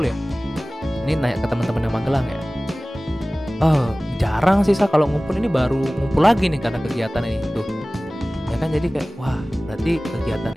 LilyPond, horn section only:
\new Staff \with { instrumentName = "Horn section" } { \time 4/4 \key a \mixolydian \tempo 4 = 114 <cis' e' a'>1~ | <cis' e' a'>2.~ <cis' e' a'>8 r8 | <e' g' cis''>1~ | <e' g' cis''>2.~ <e' g' cis''>8 r8 |
r2 <e' g' b'>2 | }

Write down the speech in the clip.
ya ini nanya ke teman-teman yang Magelang ya. Eh jarang sih sa. Kalau ngumpul ini baru ngumpul lagi nih karena kegiatan ini tuh. Ya kan jadi kayak wah berarti kegiatan